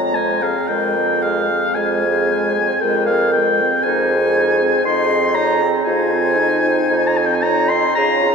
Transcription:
0.00 0.56 F2 medium
0.00 0.16 C4 soft
0.00 0.17 C#5 medium
0.00 0.16 A#5 medium
0.14 0.44 G#3 soft
0.14 0.43 C5 medium
0.14 0.44 G#5 medium
0.41 0.69 C4 soft
0.41 0.70 G#4 medium
0.41 0.69 F5 medium
0.68 1.63 F2 medium
0.68 0.98 G#3 medium
0.68 1.24 A#4 medium
0.68 1.24 G5 medium
0.97 1.25 C4 soft
1.22 1.52 G#3 medium
1.22 1.78 G#4 medium
1.22 1.76 F5 medium
1.51 1.77 C4 soft
1.74 2.71 F2 medium
1.74 2.06 G#3 soft
1.74 2.83 G#4 medium
1.74 2.83 C5 medium
1.74 2.82 G#5 medium
2.05 2.32 C4 soft
2.31 2.61 G#3 medium
2.60 2.85 C4 soft
2.81 3.73 F2 medium
2.81 3.84 A#4 medium
2.81 3.09 A#4 medium
2.81 3.05 G5 medium
2.85 3.13 G#3 medium
3.06 3.34 G#4 medium
3.06 3.32 F5 medium
3.11 3.40 C4 soft
3.32 3.85 A#4 medium
3.32 3.84 G5 medium
3.38 3.63 G#3 medium
3.62 3.86 C4 soft
3.82 4.74 F2 medium
3.82 4.83 G#4 medium
3.82 4.86 C5 medium
3.82 4.84 G#5 medium
3.87 4.12 D#4 medium
4.11 4.38 C4 soft
4.37 4.64 D#4 soft
4.62 4.86 C4 soft
4.84 5.74 F2 medium
4.84 5.13 D#4 soft
4.84 5.84 G#4 medium
4.84 5.36 D#5 medium
4.84 5.36 C6 medium
5.11 5.38 C4 medium
5.34 5.63 D#4 medium
5.34 5.68 C#5 medium
5.34 5.68 A#5 medium
5.62 5.86 C4 soft
5.85 6.79 F2 medium
5.85 6.14 D#4 medium
5.85 6.38 F4 medium
5.85 7.18 C5 medium
5.85 7.09 G#5 medium
6.13 6.40 C4 soft
6.36 7.69 D#4 medium
6.36 6.65 D#4 medium
6.64 6.90 C4 soft
6.91 7.85 F2 medium
6.91 7.19 D#4 medium
7.07 7.19 A#5 medium
7.17 7.46 C4 medium
7.17 7.27 G#5 medium
7.26 7.36 G5 medium
7.34 7.44 G#5 medium
7.43 7.72 D#4 medium
7.43 7.72 C#5 medium
7.43 7.71 A#5 loud
7.69 7.95 C4 medium
7.69 7.99 D#5 medium
7.69 7.95 C6 medium
7.95 8.35 C#3 medium
7.95 8.35 F4 medium
7.95 8.25 G#4 medium
7.95 8.35 C#5 medium
7.95 8.35 A#5 loud
8.24 8.35 F4 soft

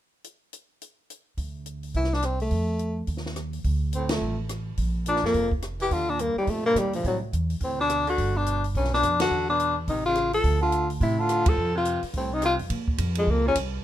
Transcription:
0.24 closed hi-hat soft
0.53 closed hi-hat soft
0.82 closed hi-hat soft
1.10 closed hi-hat soft
1.37 1.92 D2 medium
1.37 kick soft
1.37 open hi-hat soft
1.66 closed hi-hat soft
1.83 open hi-hat soft
1.94 2.48 C2 medium
1.94 2.16 E4 medium
1.94 kick soft
1.94 open hi-hat soft
2.04 snare soft
2.13 2.26 D4 medium
2.13 snare soft
2.23 2.41 C4 medium
2.23 cross-stick soft
2.23 closed hi-hat soft
2.40 3.05 A3 medium
2.40 open hi-hat soft
2.51 3.05 F2 medium
2.51 kick soft
2.51 open hi-hat soft
2.79 closed hi-hat soft
3.07 3.62 D#2 medium
3.07 kick soft
3.07 open hi-hat soft
3.17 snare soft
3.26 snare soft
3.36 cross-stick medium
3.36 closed hi-hat soft
3.53 open hi-hat soft
3.64 4.19 D2 medium
3.64 kick soft
3.64 open hi-hat soft
3.93 4.10 A2 medium
3.93 4.10 C4 medium
3.93 closed hi-hat soft
4.09 4.37 F2 medium
4.09 4.37 A3 medium
4.09 snare medium
4.09 ride medium
4.21 4.75 A1 medium
4.49 cross-stick medium
4.49 closed hi-hat soft
4.77 5.20 A#1 medium
4.77 kick soft
4.77 open hi-hat soft
5.06 5.22 A#2 medium
5.06 5.24 D4 medium
5.06 closed hi-hat soft
5.16 snare soft
5.23 5.34 F2 medium
5.23 5.50 F2 medium
5.23 5.51 A#3 medium
5.23 snare soft
5.34 5.88 F1 medium
5.34 kick soft
5.34 open hi-hat soft
5.51 kick soft
5.62 cross-stick medium
5.62 closed hi-hat soft
5.80 5.94 E3 medium
5.80 5.94 G4 medium
5.80 open hi-hat soft
5.90 6.33 D#2 medium
5.90 6.11 D3 medium
5.90 6.11 F4 medium
5.90 kick soft
5.90 open hi-hat soft
6.09 6.23 A#2 medium
6.09 6.22 D4 medium
6.19 6.37 G2 medium
6.19 6.37 A#3 medium
6.19 closed hi-hat soft
6.36 6.51 D#2 medium
6.36 6.51 G3 medium
6.36 muted upright bass stroke soft
6.47 6.65 F2 medium
6.47 6.74 A#2 medium
6.47 6.65 A3 medium
6.47 kick soft
6.47 open hi-hat soft
6.65 6.79 G2 medium
6.65 6.80 A#3 medium
6.75 6.93 D#2 medium
6.75 7.02 A#2 medium
6.75 6.94 G3 medium
6.75 cross-stick medium
6.75 closed hi-hat soft
6.93 7.04 D2 medium
6.93 7.05 F3 medium
6.93 open hi-hat soft
7.04 7.21 C2 medium
7.04 7.31 A2 medium
7.04 7.17 F#3 medium
7.04 kick soft
7.04 open hi-hat soft
7.33 7.59 E2 medium
7.33 closed hi-hat soft
7.50 open hi-hat soft
7.61 8.15 D2 medium
7.61 7.78 A2 medium
7.61 7.79 C4 medium
7.61 kick soft
7.61 open hi-hat soft
7.78 8.05 B2 medium
7.78 8.06 D4 medium
7.90 cross-stick medium
7.90 closed hi-hat medium
8.07 8.37 D3 medium
8.07 8.39 F#4 medium
8.07 open hi-hat soft
8.18 8.72 G1 medium
8.18 kick soft
8.18 open hi-hat soft
8.36 8.64 B2 medium
8.36 8.65 D4 medium
8.46 closed hi-hat soft
8.64 open hi-hat soft
8.75 9.01 B1 medium
8.75 8.91 G2 medium
8.75 8.92 C#4 medium
8.75 kick soft
8.75 open hi-hat soft
8.84 snare soft
8.93 9.19 B2 medium
8.93 9.20 D4 medium
8.93 snare soft
9.03 9.29 F2 medium
9.03 cross-stick medium
9.03 closed hi-hat soft
9.19 9.46 D3 medium
9.19 9.47 F#4 medium
9.19 snare medium
9.19 ride medium
9.31 9.85 E2 medium
9.49 9.75 B2 medium
9.49 9.75 D4 medium
9.60 closed hi-hat soft
9.88 10.42 A1 medium
9.88 10.04 C3 medium
9.88 10.05 D#4 medium
9.88 kick soft
9.88 open hi-hat soft
10.06 10.32 C#3 medium
10.06 10.32 F4 medium
10.15 cross-stick medium
10.15 closed hi-hat medium
10.33 10.59 F3 medium
10.33 10.60 A4 medium
10.33 open hi-hat soft
10.44 10.98 D2 medium
10.44 kick soft
10.44 open hi-hat soft
10.61 10.88 D3 medium
10.61 10.89 F4 medium
10.72 closed hi-hat soft
10.90 open hi-hat soft
11.01 11.55 A2 medium
11.01 11.20 C3 medium
11.01 11.21 E4 medium
11.01 kick soft
11.01 open hi-hat soft
11.19 11.48 D3 medium
11.19 11.51 F4 medium
11.29 cross-stick medium
11.29 closed hi-hat soft
11.46 11.74 F3 medium
11.46 11.76 A4 medium
11.46 kick medium
11.46 ride medium
11.57 12.00 F2 medium
11.74 12.01 C3 medium
11.74 12.03 F4 medium
11.85 closed hi-hat soft
12.03 muted upright bass stroke soft
12.03 open hi-hat soft
12.13 12.56 C2 medium
12.13 12.34 A2 medium
12.13 12.35 C4 medium
12.13 kick soft
12.13 open hi-hat soft
12.32 12.43 C3 medium
12.32 12.44 D#4 medium
12.42 12.59 C3 medium
12.42 12.55 F4 medium
12.42 cross-stick medium
12.42 closed hi-hat soft
12.59 12.69 F2 medium
12.59 open hi-hat soft
12.70 12.98 A#2 medium
12.70 kick soft
12.70 ride medium
12.88 kick soft
12.98 13.26 F2 medium
12.98 kick soft
12.98 hi-hat pedal soft
12.98 ride medium
13.15 13.29 F2 medium
13.15 13.32 G#3 medium
13.15 ride medium
13.27 13.55 C#2 medium
13.27 13.44 F2 medium
13.27 13.46 A#3 medium
13.27 kick soft
13.45 13.55 A#2 medium
13.45 13.57 C#4 medium
13.55 13.83 C2 medium
13.55 kick soft
13.55 hi-hat pedal medium
13.55 ride medium

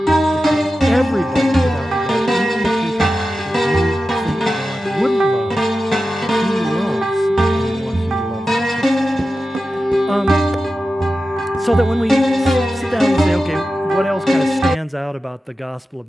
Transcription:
0.00 0.47 G2 soft
0.00 1.10 D3 soft
0.00 1.72 G3 medium
0.07 0.45 D#4 medium
0.07 tabla tin medium
0.07 tabla ge medium
0.44 2.96 G2 medium
0.44 0.80 D4 medium
0.44 tabla na medium
0.81 1.34 C4 medium
0.81 tabla tin medium
0.81 tabla ge medium
1.10 3.58 D3 medium
1.18 tabla na soft
1.35 1.54 C4 medium
1.35 tabla ke medium
1.54 2.08 A#3 medium
1.54 tabla tin medium
1.54 tabla ge medium
1.72 2.35 G3 soft
1.91 2.25 G4 soft
1.91 tabla na medium
2.09 2.27 A3 medium
2.27 2.64 A#3 medium
2.27 tabla te medium
2.35 4.20 G3 soft
2.46 tabla te medium
2.64 3.02 A3 medium
2.64 tabla ke soft
2.83 tabla te soft
2.97 5.44 G2 soft
2.97 3.57 G3 medium
3.01 tabla na medium
3.01 tabla ge medium
3.39 3.72 G4 soft
3.54 6.05 D3 soft
3.54 4.08 A#3 medium
3.74 tabla tin medium
3.74 tabla ge medium
4.09 4.40 A3 medium
4.09 tabla na soft
4.20 4.82 G3 medium
4.28 tabla ke medium
4.41 4.47 A3 medium
4.46 5.52 G3 medium
4.46 tabla tin medium
4.82 6.67 G3 medium
4.82 5.18 G4 soft
5.20 tabla na medium
5.45 7.91 G2 medium
5.50 5.56 A#3 medium
5.57 5.94 A3 medium
5.57 tabla na medium
5.92 6.22 G3 medium
5.92 tabla te medium
6.05 8.52 D3 medium
6.22 6.28 A#3 medium
6.29 6.98 A3 medium
6.29 tabla te medium
6.65 7.29 G3 soft
6.65 7.00 G4 soft
6.65 tabla tin medium
7.01 7.36 G4 soft
7.01 tabla na medium
7.29 9.14 G3 medium
7.38 8.47 A3 medium
7.38 tabla na medium
7.38 tabla ge medium
7.74 tabla te medium
7.91 10.36 G2 soft
7.91 tabla ge soft
8.11 tabla na medium
8.47 8.82 A#3 medium
8.52 10.97 D3 medium
8.83 10.29 C4 medium
8.83 tabla te medium
9.01 tabla te medium
9.14 9.75 G3 soft
9.19 tabla ke medium
9.37 tabla te medium
9.55 9.90 G4 soft
9.55 tabla te medium
9.74 11.57 G3 medium
9.74 tabla te soft
9.92 10.26 G4 soft
9.92 tabla ke soft
10.10 tabla te medium
10.28 11.34 D4 medium
10.28 tabla na medium
10.28 tabla ge medium
10.36 12.80 G2 soft
10.64 10.98 G4 soft
10.97 13.43 D3 soft
10.97 tabla tin medium
10.97 tabla ge medium
11.02 11.35 G4 soft
11.37 11.72 G4 soft
11.37 tabla na soft
11.55 12.19 G3 soft
11.55 tabla ke soft
11.73 tabla tin medium
11.73 tabla ge medium
12.10 12.46 C4 medium
12.19 14.04 G3 medium
12.45 13.00 A#3 medium
12.45 tabla tin medium
12.45 tabla ge medium
12.81 14.76 G2 medium
12.81 13.16 G4 soft
13.00 13.18 C4 medium
13.18 14.26 D4 medium
13.18 tabla tin medium
13.18 tabla ge medium
13.43 14.76 D3 medium
13.54 13.88 G4 soft
13.54 tabla na medium
13.90 14.24 G4 soft
13.90 tabla na medium
14.04 14.65 G3 medium
14.27 14.63 C4 medium
14.62 14.76 G3 medium
14.62 14.76 A#3 medium
14.62 tabla na medium
14.62 tabla ge medium

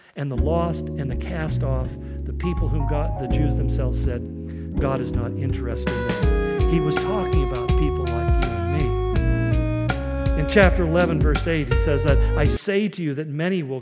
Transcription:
0.34 1.07 D#2 medium
0.34 3.25 A#3 medium
0.34 3.26 D#4 medium
0.34 3.26 F4 medium
0.39 3.27 F#4 medium
0.39 2.19 C#5 medium
1.11 1.46 C#2 medium
1.48 1.83 B1 medium
1.84 2.54 C#2 medium
2.44 2.78 G#5 soft
2.44 2.78 C#6 medium
2.57 3.13 G#1 medium
2.80 2.93 F5 medium
2.80 2.93 A#5 medium
2.94 3.16 D#5 medium
2.94 3.15 G#5 medium
3.16 3.51 C#5 soft
3.16 3.51 F#5 medium
3.16 muted upright bass stroke soft
3.26 4.72 A#3 medium
3.26 4.73 C#4 medium
3.26 4.73 E4 medium
3.30 4.00 A#1 medium
3.30 4.74 G#4 medium
3.30 4.75 C5 medium
4.04 4.73 E2 medium
4.72 6.18 G3 medium
4.72 5.47 C#4 medium
4.72 5.48 D#4 medium
4.77 5.12 D#2 medium
4.77 5.49 F#4 medium
4.77 5.50 B4 medium
5.14 5.48 G2 medium
5.49 6.06 C#2 medium
5.49 5.71 C#4 soft
5.49 5.71 G4 medium
5.72 6.07 F#4 soft
5.72 6.07 B4 medium
5.87 6.24 B4 medium
5.87 snare loud
6.09 6.22 A4 soft
6.09 6.44 D#5 medium
6.09 muted upright bass stroke soft
6.09 snare medium
6.20 6.96 D#2 medium
6.20 7.26 F#3 medium
6.20 7.26 C#4 medium
6.20 7.27 D#4 medium
6.20 6.61 G#4 loud
6.20 6.31 A4 medium
6.20 7.27 F5 medium
6.20 kick loud
6.20 closed hi-hat medium
6.31 7.31 A#4 medium
6.59 7.67 F#4 loud
6.59 kick medium
6.59 closed hi-hat medium
6.96 7.33 B1 medium
6.96 cross-stick loud
6.96 closed hi-hat medium
7.33 7.68 C#2 medium
7.33 kick medium
7.33 closed hi-hat medium
7.55 closed hi-hat soft
7.68 8.39 D#2 medium
7.68 8.06 F#4 medium
7.68 kick medium
7.68 closed hi-hat medium
8.05 8.80 F4 medium
8.05 closed hi-hat medium
8.28 kick medium
8.42 8.77 F2 medium
8.42 cross-stick loud
8.42 closed hi-hat medium
8.78 9.14 G#1 medium
8.78 9.16 F#4 medium
8.78 closed hi-hat soft
9.13 9.88 A#1 loud
9.13 9.60 G#3 medium
9.13 9.60 C4 medium
9.13 9.61 C#4 medium
9.13 9.53 E4 medium
9.13 9.61 E4 medium
9.13 9.62 A#4 medium
9.13 kick loud
9.13 closed hi-hat medium
9.51 9.88 D#4 medium
9.51 kick medium
9.51 closed hi-hat medium
9.88 10.23 C2 medium
9.88 11.31 C#4 medium
9.88 cross-stick loud
9.88 closed hi-hat medium
10.26 10.61 C#2 medium
10.26 kick medium
10.26 closed hi-hat medium
10.48 closed hi-hat soft
10.62 11.32 D#2 loud
10.62 kick medium
10.62 closed hi-hat medium
10.96 11.26 G3 medium
10.96 11.26 B3 medium
10.96 11.27 C#4 medium
10.96 11.27 D#4 medium
10.96 11.27 F#4 medium
10.96 closed hi-hat medium
11.21 kick loud
11.34 11.70 G1 medium
11.34 cross-stick loud
11.34 closed hi-hat medium
11.71 12.07 F#1 medium
11.71 12.41 A#4 medium
11.71 kick medium
11.71 closed hi-hat medium
12.08 12.57 G#1 loud
12.08 kick loud
12.08 closed hi-hat medium
12.43 12.57 G#3 medium
12.43 12.57 A#3 medium
12.43 12.57 B3 medium
12.43 12.57 D#4 medium
12.43 12.57 F#4 medium
12.43 12.57 G#4 medium
12.43 kick medium
12.43 closed hi-hat medium

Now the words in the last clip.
and the lost and the cast off, the people whom God, the Jews themselves said, God is not interested in them. He was talking about people like you and me. In chapter 11, verse 8, he says that I say to you that many will